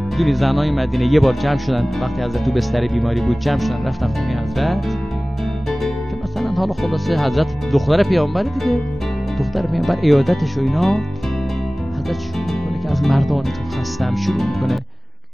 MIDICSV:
0, 0, Header, 1, 3, 480
1, 0, Start_track
1, 0, Key_signature, 0, "major"
1, 0, Tempo, 555042
1, 99, Time_signature, 4, 2, 24, 8
1, 12781, End_track
2, 0, Start_track
2, 0, Title_t, "Nylon-string guitar"
2, 0, Program_c, 0, 24
2, 95, Note_on_c, 0, 48, 58
2, 97, Note_on_c, 0, 55, 57
2, 100, Note_on_c, 0, 60, 54
2, 104, Note_on_c, 0, 64, 60
2, 239, Note_off_c, 0, 55, 0
2, 239, Note_off_c, 0, 60, 0
2, 242, Note_off_c, 0, 64, 0
2, 330, Note_on_c, 0, 55, 55
2, 335, Note_on_c, 0, 60, 49
2, 340, Note_on_c, 0, 64, 56
2, 553, Note_off_c, 0, 48, 0
2, 575, Note_on_c, 0, 43, 50
2, 777, Note_off_c, 0, 55, 0
2, 778, Note_off_c, 0, 60, 0
2, 781, Note_off_c, 0, 64, 0
2, 808, Note_on_c, 0, 55, 53
2, 812, Note_on_c, 0, 60, 49
2, 816, Note_on_c, 0, 64, 61
2, 1033, Note_off_c, 0, 43, 0
2, 1035, Note_off_c, 0, 55, 0
2, 1036, Note_off_c, 0, 60, 0
2, 1038, Note_off_c, 0, 64, 0
2, 1054, Note_on_c, 0, 47, 57
2, 1059, Note_on_c, 0, 52, 59
2, 1060, Note_on_c, 0, 56, 57
2, 1066, Note_on_c, 0, 62, 63
2, 1140, Note_off_c, 0, 52, 0
2, 1141, Note_off_c, 0, 56, 0
2, 1143, Note_off_c, 0, 62, 0
2, 1181, Note_on_c, 0, 52, 58
2, 1185, Note_on_c, 0, 56, 58
2, 1189, Note_on_c, 0, 62, 68
2, 1513, Note_off_c, 0, 47, 0
2, 1537, Note_on_c, 0, 47, 58
2, 1622, Note_off_c, 0, 52, 0
2, 1623, Note_off_c, 0, 56, 0
2, 1626, Note_off_c, 0, 62, 0
2, 1664, Note_on_c, 0, 52, 63
2, 1669, Note_on_c, 0, 56, 55
2, 1673, Note_on_c, 0, 62, 65
2, 1984, Note_off_c, 0, 52, 0
2, 1986, Note_off_c, 0, 56, 0
2, 1988, Note_off_c, 0, 62, 0
2, 1994, Note_off_c, 0, 47, 0
2, 2018, Note_on_c, 0, 49, 55
2, 2019, Note_on_c, 0, 52, 63
2, 2024, Note_on_c, 0, 57, 55
2, 2026, Note_on_c, 0, 61, 74
2, 2221, Note_off_c, 0, 52, 0
2, 2222, Note_off_c, 0, 57, 0
2, 2224, Note_off_c, 0, 61, 0
2, 2252, Note_on_c, 0, 52, 50
2, 2256, Note_on_c, 0, 57, 54
2, 2260, Note_on_c, 0, 61, 59
2, 2476, Note_off_c, 0, 49, 0
2, 2501, Note_on_c, 0, 49, 53
2, 2698, Note_off_c, 0, 52, 0
2, 2700, Note_off_c, 0, 57, 0
2, 2702, Note_off_c, 0, 61, 0
2, 2735, Note_on_c, 0, 52, 54
2, 2739, Note_on_c, 0, 57, 59
2, 2742, Note_on_c, 0, 61, 58
2, 2893, Note_off_c, 0, 52, 0
2, 2893, Note_off_c, 0, 57, 0
2, 2896, Note_off_c, 0, 61, 0
2, 2957, Note_off_c, 0, 49, 0
2, 2982, Note_on_c, 0, 50, 57
2, 2984, Note_on_c, 0, 53, 59
2, 2987, Note_on_c, 0, 57, 58
2, 2990, Note_on_c, 0, 62, 66
2, 3063, Note_off_c, 0, 53, 0
2, 3066, Note_off_c, 0, 57, 0
2, 3066, Note_off_c, 0, 62, 0
2, 3103, Note_on_c, 0, 53, 63
2, 3108, Note_on_c, 0, 57, 63
2, 3111, Note_on_c, 0, 62, 64
2, 3438, Note_off_c, 0, 50, 0
2, 3460, Note_on_c, 0, 45, 56
2, 3544, Note_off_c, 0, 53, 0
2, 3546, Note_off_c, 0, 57, 0
2, 3546, Note_off_c, 0, 62, 0
2, 3585, Note_on_c, 0, 53, 55
2, 3588, Note_on_c, 0, 57, 59
2, 3590, Note_on_c, 0, 62, 69
2, 3905, Note_off_c, 0, 53, 0
2, 3906, Note_off_c, 0, 57, 0
2, 3908, Note_off_c, 0, 62, 0
2, 3917, Note_off_c, 0, 45, 0
2, 3935, Note_on_c, 0, 49, 60
2, 3939, Note_on_c, 0, 55, 60
2, 3944, Note_on_c, 0, 57, 62
2, 3945, Note_on_c, 0, 64, 66
2, 4081, Note_off_c, 0, 55, 0
2, 4082, Note_off_c, 0, 57, 0
2, 4084, Note_off_c, 0, 64, 0
2, 4173, Note_on_c, 0, 55, 56
2, 4176, Note_on_c, 0, 57, 52
2, 4178, Note_on_c, 0, 64, 61
2, 4395, Note_off_c, 0, 49, 0
2, 4418, Note_on_c, 0, 49, 58
2, 4487, Note_off_c, 0, 55, 0
2, 4487, Note_off_c, 0, 57, 0
2, 4489, Note_off_c, 0, 64, 0
2, 4646, Note_on_c, 0, 55, 57
2, 4651, Note_on_c, 0, 57, 59
2, 4654, Note_on_c, 0, 64, 64
2, 4809, Note_off_c, 0, 55, 0
2, 4810, Note_off_c, 0, 57, 0
2, 4812, Note_off_c, 0, 64, 0
2, 4876, Note_off_c, 0, 49, 0
2, 4894, Note_on_c, 0, 50, 60
2, 4896, Note_on_c, 0, 60, 57
2, 4897, Note_on_c, 0, 66, 59
2, 4901, Note_on_c, 0, 69, 70
2, 4979, Note_off_c, 0, 60, 0
2, 4982, Note_off_c, 0, 66, 0
2, 4983, Note_off_c, 0, 69, 0
2, 5017, Note_on_c, 0, 60, 66
2, 5020, Note_on_c, 0, 66, 64
2, 5028, Note_on_c, 0, 69, 74
2, 5355, Note_off_c, 0, 50, 0
2, 5462, Note_off_c, 0, 60, 0
2, 5464, Note_off_c, 0, 66, 0
2, 5466, Note_off_c, 0, 69, 0
2, 5500, Note_on_c, 0, 60, 64
2, 5505, Note_on_c, 0, 66, 61
2, 5510, Note_on_c, 0, 69, 66
2, 5823, Note_off_c, 0, 60, 0
2, 5826, Note_off_c, 0, 66, 0
2, 5827, Note_off_c, 0, 69, 0
2, 5858, Note_on_c, 0, 55, 64
2, 5861, Note_on_c, 0, 59, 62
2, 5865, Note_on_c, 0, 62, 60
2, 5868, Note_on_c, 0, 69, 70
2, 6003, Note_off_c, 0, 59, 0
2, 6004, Note_off_c, 0, 62, 0
2, 6007, Note_off_c, 0, 69, 0
2, 6095, Note_on_c, 0, 59, 54
2, 6099, Note_on_c, 0, 62, 50
2, 6103, Note_on_c, 0, 69, 53
2, 6171, Note_off_c, 0, 59, 0
2, 6173, Note_off_c, 0, 62, 0
2, 6174, Note_off_c, 0, 69, 0
2, 6205, Note_on_c, 0, 59, 69
2, 6210, Note_on_c, 0, 62, 61
2, 6213, Note_on_c, 0, 69, 70
2, 6318, Note_off_c, 0, 55, 0
2, 6344, Note_on_c, 0, 50, 61
2, 6536, Note_off_c, 0, 59, 0
2, 6538, Note_off_c, 0, 62, 0
2, 6540, Note_off_c, 0, 69, 0
2, 6580, Note_on_c, 0, 59, 61
2, 6585, Note_on_c, 0, 62, 60
2, 6587, Note_on_c, 0, 69, 65
2, 6800, Note_off_c, 0, 50, 0
2, 6807, Note_off_c, 0, 59, 0
2, 6809, Note_off_c, 0, 62, 0
2, 6811, Note_off_c, 0, 69, 0
2, 6824, Note_on_c, 0, 55, 53
2, 6950, Note_on_c, 0, 59, 66
2, 6952, Note_on_c, 0, 62, 56
2, 6956, Note_on_c, 0, 69, 64
2, 7280, Note_off_c, 0, 55, 0
2, 7309, Note_on_c, 0, 50, 57
2, 7389, Note_off_c, 0, 59, 0
2, 7389, Note_off_c, 0, 62, 0
2, 7392, Note_off_c, 0, 69, 0
2, 7434, Note_on_c, 0, 59, 60
2, 7438, Note_on_c, 0, 62, 61
2, 7440, Note_on_c, 0, 69, 64
2, 7752, Note_off_c, 0, 59, 0
2, 7752, Note_off_c, 0, 62, 0
2, 7754, Note_off_c, 0, 69, 0
2, 7763, Note_off_c, 0, 50, 0
2, 7786, Note_on_c, 0, 48, 59
2, 7791, Note_on_c, 0, 60, 58
2, 7795, Note_on_c, 0, 62, 60
2, 7796, Note_on_c, 0, 67, 65
2, 7989, Note_off_c, 0, 60, 0
2, 7989, Note_off_c, 0, 62, 0
2, 7992, Note_off_c, 0, 67, 0
2, 8020, Note_on_c, 0, 60, 56
2, 8023, Note_on_c, 0, 62, 55
2, 8025, Note_on_c, 0, 67, 56
2, 8242, Note_off_c, 0, 48, 0
2, 8266, Note_on_c, 0, 43, 56
2, 8464, Note_off_c, 0, 60, 0
2, 8466, Note_off_c, 0, 62, 0
2, 8466, Note_off_c, 0, 67, 0
2, 8499, Note_on_c, 0, 60, 56
2, 8504, Note_on_c, 0, 62, 61
2, 8504, Note_on_c, 0, 67, 57
2, 8657, Note_off_c, 0, 60, 0
2, 8658, Note_off_c, 0, 62, 0
2, 8659, Note_off_c, 0, 67, 0
2, 8722, Note_off_c, 0, 43, 0
2, 8742, Note_on_c, 0, 55, 55
2, 8745, Note_on_c, 0, 59, 61
2, 8746, Note_on_c, 0, 62, 57
2, 8750, Note_on_c, 0, 67, 60
2, 8826, Note_off_c, 0, 59, 0
2, 8827, Note_off_c, 0, 62, 0
2, 8829, Note_off_c, 0, 67, 0
2, 8874, Note_on_c, 0, 59, 63
2, 8880, Note_on_c, 0, 67, 71
2, 8881, Note_on_c, 0, 62, 64
2, 9200, Note_off_c, 0, 55, 0
2, 9227, Note_on_c, 0, 50, 60
2, 9312, Note_off_c, 0, 59, 0
2, 9313, Note_off_c, 0, 62, 0
2, 9314, Note_off_c, 0, 67, 0
2, 9356, Note_on_c, 0, 59, 56
2, 9360, Note_on_c, 0, 62, 53
2, 9360, Note_on_c, 0, 67, 71
2, 9672, Note_off_c, 0, 59, 0
2, 9674, Note_off_c, 0, 62, 0
2, 9674, Note_off_c, 0, 67, 0
2, 9682, Note_off_c, 0, 50, 0
2, 9706, Note_on_c, 0, 48, 61
2, 9709, Note_on_c, 0, 60, 68
2, 9714, Note_on_c, 0, 64, 65
2, 9715, Note_on_c, 0, 67, 64
2, 9908, Note_off_c, 0, 60, 0
2, 9909, Note_off_c, 0, 64, 0
2, 9912, Note_off_c, 0, 67, 0
2, 9936, Note_on_c, 0, 60, 57
2, 9940, Note_on_c, 0, 64, 59
2, 9942, Note_on_c, 0, 67, 60
2, 10162, Note_off_c, 0, 48, 0
2, 10183, Note_on_c, 0, 43, 56
2, 10382, Note_off_c, 0, 60, 0
2, 10383, Note_off_c, 0, 64, 0
2, 10385, Note_off_c, 0, 67, 0
2, 10418, Note_on_c, 0, 60, 54
2, 10423, Note_on_c, 0, 64, 58
2, 10426, Note_on_c, 0, 67, 58
2, 10640, Note_off_c, 0, 43, 0
2, 10642, Note_off_c, 0, 60, 0
2, 10644, Note_off_c, 0, 64, 0
2, 10646, Note_off_c, 0, 67, 0
2, 10663, Note_on_c, 0, 53, 61
2, 10665, Note_on_c, 0, 57, 62
2, 10667, Note_on_c, 0, 60, 59
2, 10672, Note_on_c, 0, 67, 64
2, 10736, Note_off_c, 0, 57, 0
2, 10738, Note_off_c, 0, 60, 0
2, 10740, Note_off_c, 0, 67, 0
2, 10791, Note_on_c, 0, 57, 62
2, 10797, Note_on_c, 0, 67, 75
2, 10798, Note_on_c, 0, 60, 61
2, 11121, Note_off_c, 0, 53, 0
2, 11145, Note_on_c, 0, 48, 61
2, 11230, Note_off_c, 0, 57, 0
2, 11231, Note_off_c, 0, 60, 0
2, 11232, Note_off_c, 0, 67, 0
2, 11269, Note_on_c, 0, 57, 57
2, 11276, Note_on_c, 0, 60, 63
2, 11278, Note_on_c, 0, 67, 70
2, 11589, Note_off_c, 0, 57, 0
2, 11590, Note_off_c, 0, 60, 0
2, 11592, Note_off_c, 0, 67, 0
2, 11600, Note_off_c, 0, 48, 0
2, 11628, Note_on_c, 0, 52, 57
2, 11632, Note_on_c, 0, 60, 58
2, 11633, Note_on_c, 0, 62, 58
2, 11638, Note_on_c, 0, 67, 67
2, 11768, Note_off_c, 0, 60, 0
2, 11770, Note_off_c, 0, 62, 0
2, 11771, Note_off_c, 0, 67, 0
2, 11858, Note_on_c, 0, 60, 50
2, 11865, Note_on_c, 0, 62, 55
2, 11867, Note_on_c, 0, 67, 69
2, 12082, Note_off_c, 0, 52, 0
2, 12101, Note_on_c, 0, 52, 56
2, 12171, Note_off_c, 0, 60, 0
2, 12172, Note_off_c, 0, 62, 0
2, 12174, Note_off_c, 0, 67, 0
2, 12333, Note_on_c, 0, 60, 52
2, 12336, Note_on_c, 0, 62, 53
2, 12343, Note_on_c, 0, 67, 58
2, 12410, Note_off_c, 0, 60, 0
2, 12412, Note_off_c, 0, 62, 0
2, 12414, Note_off_c, 0, 67, 0
2, 12440, Note_off_c, 0, 52, 0
2, 12443, Note_on_c, 0, 53, 74
2, 12446, Note_on_c, 0, 59, 62
2, 12452, Note_on_c, 0, 62, 67
2, 12577, Note_on_c, 0, 43, 58
2, 12654, Note_off_c, 0, 53, 0
2, 12657, Note_off_c, 0, 59, 0
2, 12658, Note_off_c, 0, 62, 0
2, 12702, Note_on_c, 0, 53, 63
2, 12704, Note_on_c, 0, 59, 63
2, 12710, Note_on_c, 0, 62, 66
2, 12781, Note_off_c, 0, 43, 0
2, 12781, Note_off_c, 0, 53, 0
2, 12781, Note_off_c, 0, 59, 0
2, 12781, Note_off_c, 0, 62, 0
2, 12781, End_track
3, 0, Start_track
3, 0, Title_t, "Fretless electric bass"
3, 0, Program_c, 1, 35
3, 95, Note_on_c, 1, 36, 94
3, 505, Note_off_c, 1, 36, 0
3, 581, Note_on_c, 1, 36, 83
3, 1057, Note_off_c, 1, 36, 0
3, 1057, Note_on_c, 1, 35, 92
3, 1466, Note_off_c, 1, 35, 0
3, 1542, Note_on_c, 1, 35, 91
3, 1949, Note_off_c, 1, 35, 0
3, 2021, Note_on_c, 1, 37, 89
3, 2429, Note_off_c, 1, 37, 0
3, 2498, Note_on_c, 1, 37, 87
3, 2979, Note_off_c, 1, 37, 0
3, 2979, Note_on_c, 1, 38, 100
3, 3388, Note_off_c, 1, 38, 0
3, 3456, Note_on_c, 1, 38, 96
3, 3866, Note_off_c, 1, 38, 0
3, 3940, Note_on_c, 1, 37, 93
3, 4349, Note_off_c, 1, 37, 0
3, 4420, Note_on_c, 1, 37, 91
3, 4902, Note_off_c, 1, 37, 0
3, 4902, Note_on_c, 1, 38, 96
3, 5311, Note_off_c, 1, 38, 0
3, 5384, Note_on_c, 1, 32, 93
3, 5792, Note_off_c, 1, 32, 0
3, 5862, Note_on_c, 1, 31, 99
3, 6271, Note_off_c, 1, 31, 0
3, 6346, Note_on_c, 1, 38, 93
3, 6826, Note_on_c, 1, 31, 93
3, 6839, Note_off_c, 1, 38, 0
3, 7234, Note_off_c, 1, 31, 0
3, 7307, Note_on_c, 1, 40, 83
3, 7522, Note_off_c, 1, 40, 0
3, 7534, Note_on_c, 1, 38, 86
3, 7755, Note_off_c, 1, 38, 0
3, 7783, Note_on_c, 1, 36, 96
3, 8192, Note_off_c, 1, 36, 0
3, 8268, Note_on_c, 1, 32, 85
3, 8747, Note_off_c, 1, 32, 0
3, 8747, Note_on_c, 1, 31, 88
3, 9154, Note_off_c, 1, 31, 0
3, 9227, Note_on_c, 1, 31, 92
3, 9634, Note_off_c, 1, 31, 0
3, 9706, Note_on_c, 1, 36, 99
3, 10114, Note_off_c, 1, 36, 0
3, 10186, Note_on_c, 1, 40, 99
3, 10664, Note_off_c, 1, 40, 0
3, 10664, Note_on_c, 1, 41, 97
3, 11072, Note_off_c, 1, 41, 0
3, 11144, Note_on_c, 1, 41, 99
3, 11552, Note_off_c, 1, 41, 0
3, 11624, Note_on_c, 1, 40, 99
3, 12031, Note_off_c, 1, 40, 0
3, 12098, Note_on_c, 1, 43, 96
3, 12508, Note_off_c, 1, 43, 0
3, 12577, Note_on_c, 1, 43, 100
3, 12781, Note_off_c, 1, 43, 0
3, 12781, End_track
0, 0, End_of_file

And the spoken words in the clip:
می‌دونی زنای مدینه یه بار جمع شدن وقتی حضرت تو بستر بیماری بود جمع شدن رفتن خونه حضرت. که مثلا حالا خلاصه حضرت دختر پیامبره دیگه. دختر پیامبر ایادتش و اینا. حضرت شروع می‌کنه که از مردانتون خستم شروع می‌کنه.